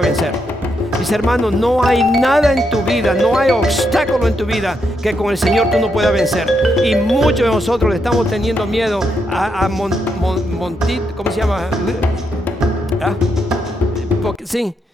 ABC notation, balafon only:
X:1
M:12/8
L:1/16
Q:3/8=134
K:Bb
V:1 name="Balafon"
d6 z16 z2 | g2 g2 f4 d2 f4 d2 c3/2 d/2 c2 d2 f2 | d2 c2 d2 c6 z12 | f3/2 g/2 f2 d4 c2 d4 c3/2 c/2 B2 c2 d2 c2 |
B16- B4 z4 | z24 | z24 | z24 |]